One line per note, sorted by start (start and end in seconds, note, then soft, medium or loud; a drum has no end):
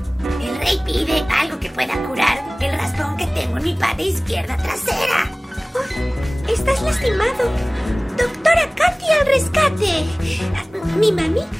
0.04 0.23 B1 medium
0.04 cabasa soft
0.24 0.45 C#2 medium
0.24 0.34 D4 medium
0.24 0.35 F#4 medium
0.24 0.35 B4 loud
0.24 cabasa soft
0.46 0.54 D4 medium
0.46 0.54 F#4 medium
0.46 0.53 B4 medium
0.46 cabasa medium
0.66 1.05 B1 medium
0.66 cabasa medium
0.88 cabasa soft
1.09 1.29 A1 medium
1.09 1.19 D4 medium
1.09 1.19 F#4 medium
1.09 1.20 B4 medium
1.09 cabasa medium
1.32 cabasa medium
1.51 cabasa medium
1.73 cabasa soft
1.93 2.03 D4 medium
1.93 2.04 F#4 medium
1.93 2.04 B4 medium
1.93 cabasa soft
2.15 2.23 D4 soft
2.15 2.23 F#4 medium
2.15 2.23 B4 medium
2.15 cabasa medium
2.35 cabasa medium
2.58 2.77 E2 loud
2.58 cabasa medium
2.78 3.17 F#2 medium
2.78 cabasa soft
2.99 cabasa medium
3.20 3.41 E2 medium
3.20 cabasa medium
3.43 3.62 E2 medium
3.43 cabasa medium
3.63 3.84 F#2 medium
3.63 cabasa medium
3.86 cabasa medium
4.05 4.44 E2 medium
4.05 cabasa medium
4.27 cabasa soft
4.47 4.68 D2 medium
4.47 cabasa medium
4.70 cabasa medium
4.90 cabasa medium
5.12 cabasa soft
5.32 cabasa soft
5.54 cabasa medium
5.74 cabasa medium
5.96 6.16 B1 medium
5.96 6.09 B2 medium
5.96 cabasa medium
6.16 6.56 C#2 medium
6.16 6.42 C#3 medium
6.16 cabasa soft
6.38 cabasa medium
6.59 6.79 B1 medium
6.59 6.72 B2 medium
6.59 cabasa medium
6.81 7.00 B1 medium
6.81 6.93 B2 medium
6.81 cabasa soft
7.01 7.22 C#2 medium
7.01 7.14 C#3 medium
7.01 cabasa medium
7.24 cabasa medium
7.44 7.83 B1 loud
7.44 7.69 B2 medium
7.44 cabasa medium
7.65 cabasa soft
7.85 8.07 A1 medium
7.85 7.99 A2 medium
7.85 cabasa medium
8.09 cabasa medium
8.29 cabasa medium
8.50 cabasa soft
8.71 cabasa medium
8.92 cabasa medium
9.12 cabasa medium
9.34 9.58 E2 medium
9.34 9.47 E3 medium
9.34 cabasa medium
9.55 9.94 F#2 medium
9.55 9.81 F#3 medium
9.55 cabasa soft
9.77 cabasa medium
9.97 10.18 E2 medium
9.97 10.11 E3 medium
9.97 cabasa medium
10.19 10.39 E2 medium
10.19 10.32 E3 medium
10.19 cabasa soft
10.40 10.60 F#2 medium
10.40 10.53 F#3 medium
10.40 cabasa medium
10.63 cabasa medium
10.82 11.21 E3 loud
10.82 11.07 E4 medium
10.82 cabasa medium
11.04 cabasa soft
11.24 11.43 E2 medium
11.24 11.43 E3 medium
11.24 cabasa medium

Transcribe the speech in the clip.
El rey pide algo que pueda curar el raspón que tengo en mi pata izquierda trasera. Uy, estás lastimado. Doctora Katy al rescate. Mi mami